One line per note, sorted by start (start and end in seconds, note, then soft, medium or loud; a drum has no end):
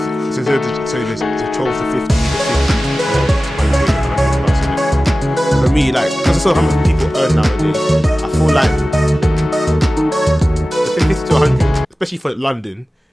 0.00 2.06 D#3 medium
0.00 0.35 A3 medium
0.00 2.06 A3 medium
0.00 0.35 D#4 medium
0.00 2.06 D#4 medium
0.00 0.35 F#4 medium
0.00 2.06 F#4 medium
0.00 0.35 A4 loud
0.46 1.09 A3 loud
0.46 1.09 D#4 medium
0.46 1.09 F#4 medium
0.46 1.09 A4 loud
1.21 1.58 A3 loud
1.21 1.58 D#4 medium
1.21 1.58 F#4 medium
1.21 1.58 G#4 loud
1.65 2.03 A3 loud
1.65 2.03 D#4 medium
1.65 2.03 F#4 medium
1.65 2.03 A4 loud
2.10 2.33 C#2 loud
2.10 6.51 C#3 medium
2.10 2.60 E3 loud
2.10 2.60 G#3 loud
2.10 6.51 C#4 medium
2.10 2.60 C#4 loud
2.10 6.51 E4 medium
2.10 2.60 E4 loud
2.10 4.45 G#4 medium
2.10 2.60 G#4 loud
2.10 kick loud
2.10 crash loud
2.10 downlifter medium
2.10 shaker medium
2.25 clap medium
2.25 closed hi-hat medium
2.25 shaker medium
2.40 2.50 C#5 medium
2.40 open hi-hat medium
2.40 shaker medium
2.54 2.66 C#2 loud
2.54 closed hi-hat medium
2.54 shaker medium
2.69 2.75 C#3 soft
2.69 3.19 E3 medium
2.69 3.19 G#3 medium
2.69 3.19 C#4 medium
2.69 3.19 E4 medium
2.69 3.19 G#4 loud
2.69 kick loud
2.69 snare medium
2.69 clap loud
2.69 shaker medium
2.84 2.96 C#3 medium
2.84 closed hi-hat medium
2.84 shaker medium
2.99 3.20 B4 medium
2.99 open hi-hat medium
2.99 shaker medium
3.14 3.25 C#2 medium
3.14 closed hi-hat medium
3.14 shaker medium
3.29 3.79 E3 medium
3.29 3.79 G#3 medium
3.29 3.79 C#4 medium
3.29 3.79 E4 medium
3.29 3.79 G#4 medium
3.29 3.39 C#5 medium
3.29 kick loud
3.29 shaker medium
3.44 closed hi-hat medium
3.44 shaker medium
3.58 3.81 C#2 medium
3.58 open hi-hat medium
3.58 shaker medium
3.73 3.84 C#5 medium
3.73 closed hi-hat medium
3.73 shaker medium
3.88 4.11 B1 loud
3.88 4.38 E3 medium
3.88 4.38 G#3 medium
3.88 4.38 C#4 medium
3.88 4.38 E4 medium
3.88 4.38 G#4 loud
3.88 3.99 E5 medium
3.88 kick loud
3.88 snare medium
3.88 clap loud
3.88 shaker medium
4.03 closed hi-hat medium
4.03 shaker medium
4.18 4.41 C2 loud
4.18 4.28 C#5 medium
4.18 open hi-hat medium
4.18 shaker medium
4.33 closed hi-hat medium
4.33 shaker medium
4.47 4.70 C#2 loud
4.47 4.97 E3 loud
4.47 4.97 G#3 loud
4.47 4.97 C#4 medium
4.47 4.97 E4 loud
4.47 11.56 F#4 medium
4.47 4.97 G#4 loud
4.47 kick loud
4.47 shaker medium
4.62 clap medium
4.62 closed hi-hat medium
4.62 shaker medium
4.77 4.88 C#5 medium
4.77 open hi-hat medium
4.77 shaker medium
4.92 5.03 C#2 loud
4.92 closed hi-hat medium
4.92 shaker medium
5.07 5.13 C#3 soft
5.07 5.57 E3 medium
5.07 5.57 G#3 medium
5.07 5.57 C#4 medium
5.07 5.57 E4 medium
5.07 5.57 G#4 loud
5.07 kick loud
5.07 snare medium
5.07 clap loud
5.07 shaker medium
5.22 5.33 C#3 loud
5.22 closed hi-hat medium
5.22 shaker medium
5.37 5.58 B4 medium
5.37 open hi-hat medium
5.37 shaker medium
5.51 5.63 C#2 medium
5.51 closed hi-hat medium
5.51 shaker medium
5.66 5.89 C#2 loud
5.66 6.16 E3 medium
5.66 6.16 G#3 medium
5.66 6.16 C#4 medium
5.66 6.16 E4 medium
5.66 6.16 F#4 medium
5.66 kick loud
5.66 shaker medium
5.81 closed hi-hat medium
5.81 shaker medium
5.96 6.38 C#5 medium
5.96 open hi-hat medium
5.96 shaker medium
6.11 closed hi-hat medium
6.11 shaker medium
6.25 6.37 C#3 loud
6.25 6.55 E3 medium
6.25 6.55 G#3 medium
6.25 6.55 C#4 medium
6.25 6.55 E4 medium
6.25 6.55 G#4 loud
6.25 kick loud
6.25 snare medium
6.25 clap loud
6.25 shaker medium
6.41 closed hi-hat medium
6.41 shaker medium
6.55 6.67 D#2 loud
6.55 11.56 D#3 medium
6.55 7.30 F#3 loud
6.55 7.30 A3 medium
6.55 7.30 D#4 medium
6.55 11.56 D#4 medium
6.55 7.30 F#4 loud
6.55 11.56 A4 medium
6.55 7.30 A4 loud
6.55 open hi-hat medium
6.55 shaker medium
6.70 6.82 D2 medium
6.70 closed hi-hat medium
6.70 shaker medium
6.85 7.08 D#2 loud
6.85 kick loud
6.85 shaker medium
7.00 clap medium
7.00 closed hi-hat medium
7.00 shaker medium
7.15 7.25 D#5 medium
7.15 open hi-hat medium
7.15 shaker medium
7.30 7.41 D#2 loud
7.30 closed hi-hat medium
7.30 shaker medium
7.44 7.50 D#3 soft
7.44 7.94 F#3 loud
7.44 7.94 A3 medium
7.44 7.94 D#4 medium
7.44 7.94 F#4 medium
7.44 7.95 A4 loud
7.44 kick loud
7.44 snare medium
7.44 clap loud
7.44 shaker medium
7.59 7.71 D#3 loud
7.59 closed hi-hat medium
7.59 shaker medium
7.74 7.96 C#5 medium
7.74 open hi-hat medium
7.74 shaker medium
7.89 8.00 D#2 medium
7.89 closed hi-hat medium
7.89 shaker medium
8.04 8.54 F#3 medium
8.04 8.54 A3 medium
8.04 8.54 D#4 medium
8.04 8.54 F#4 medium
8.04 8.54 A4 medium
8.04 8.15 D#5 medium
8.04 kick loud
8.04 shaker medium
8.19 closed hi-hat medium
8.19 shaker medium
8.34 8.56 D#2 loud
8.34 open hi-hat medium
8.34 shaker medium
8.48 8.59 D#5 medium
8.48 closed hi-hat medium
8.48 shaker medium
8.63 8.86 C#2 loud
8.63 9.13 F#3 medium
8.63 9.13 A3 medium
8.63 9.13 D#4 medium
8.63 9.13 F#4 medium
8.63 9.13 A4 loud
8.63 8.74 F#5 medium
8.63 kick loud
8.63 snare medium
8.63 clap loud
8.63 shaker medium
8.78 closed hi-hat medium
8.78 shaker medium
8.93 9.16 D2 medium
8.93 9.04 D#5 medium
8.93 open hi-hat medium
8.93 shaker medium
9.08 closed hi-hat medium
9.08 shaker medium
9.22 9.46 D#2 loud
9.22 9.72 F#3 loud
9.22 9.73 A3 loud
9.22 9.73 D#4 loud
9.22 9.73 F#4 medium
9.22 9.73 A4 loud
9.22 kick loud
9.22 shaker medium
9.38 clap medium
9.38 closed hi-hat medium
9.38 shaker medium
9.52 9.63 D#5 medium
9.52 open hi-hat medium
9.52 shaker medium
9.67 9.79 D#2 loud
9.67 closed hi-hat medium
9.67 shaker medium
9.82 9.88 D#3 soft
9.82 10.32 F#3 medium
9.82 10.32 A3 medium
9.82 10.32 D#4 medium
9.82 10.32 F#4 medium
9.82 10.32 A4 loud
9.82 kick loud
9.82 snare loud
9.82 clap loud
9.82 shaker medium
9.97 10.08 D#3 loud
9.97 closed hi-hat medium
9.97 shaker medium
10.12 10.33 C#5 medium
10.12 open hi-hat medium
10.12 shaker medium
10.27 10.38 D#2 medium
10.27 closed hi-hat medium
10.27 shaker medium
10.41 10.64 D#2 loud
10.41 10.91 F#3 medium
10.41 10.91 A3 medium
10.41 10.91 D#4 medium
10.41 10.91 F#4 medium
10.41 10.92 A4 medium
10.41 kick loud
10.41 shaker medium
10.56 closed hi-hat medium
10.56 shaker medium
10.71 10.93 B4 medium
10.71 open hi-hat medium
10.71 shaker medium
10.86 closed hi-hat medium
10.86 shaker medium
11.01 11.12 D#3 loud
11.01 11.51 F#3 medium
11.01 11.51 A3 medium
11.01 11.51 D#4 medium
11.01 11.51 F#4 medium
11.01 11.51 A4 loud
11.01 kick loud
11.01 snare medium
11.01 clap loud
11.01 shaker medium
11.16 closed hi-hat medium
11.16 shaker medium
11.31 11.42 D#2 medium
11.31 11.41 A4 medium
11.31 open hi-hat medium
11.31 shaker medium
11.45 11.57 C2 loud
11.45 closed hi-hat medium
11.45 shaker medium
11.60 11.83 C#2 loud
11.60 11.85 C#3 medium
11.60 11.85 E3 loud
11.60 11.85 G#3 loud
11.60 11.85 C#4 loud
11.60 11.85 C#4 medium
11.60 11.85 E4 loud
11.60 11.85 E4 medium
11.60 11.85 G#4 medium
11.60 11.85 G#4 loud
11.60 kick loud
11.60 shaker medium
11.75 clap medium
11.75 closed hi-hat medium
11.75 shaker medium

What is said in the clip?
so so, so there's the 12 to 50, the 50 um, to 100, and 100 plus in it. For me, like, doesn't so how much people earn nowadays. I feel like the 50 to 100, especially for London,